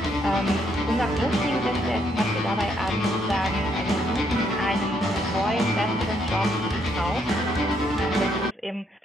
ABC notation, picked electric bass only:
X:1
M:4/4
L:1/8
Q:"Swing" 1/4=141
K:Em
V:1 name="Picked electric bass" clef=bass
D,, B,,, E,,, D,,2 E,,, B,,,2 | E,,,2 A,,,2 E,,, A,,,2 E,,, | D,, B,,, E,,, D,, B,,,3 G,,, | E,,,2 A,,,2 E,,, A,,,2 E,,, |
D,, B,,, E,,, D,,2 E,,, B,,,2 |]